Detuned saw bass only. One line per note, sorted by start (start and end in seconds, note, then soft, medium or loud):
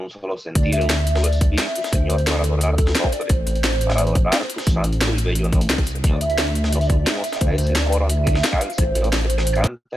0.55 1.57 D2 loud
1.93 2.08 D2 loud
2.10 2.94 D2 loud
3.30 3.45 A1 loud
3.47 4.31 A1 loud
4.67 4.82 A1 loud
4.84 5.68 A1 medium
5.70 6.03 C2 medium
6.04 7.05 D2 loud
7.41 7.57 D2 loud
7.58 8.43 D2 loud
8.78 8.94 A1 loud
8.95 9.67 A1 loud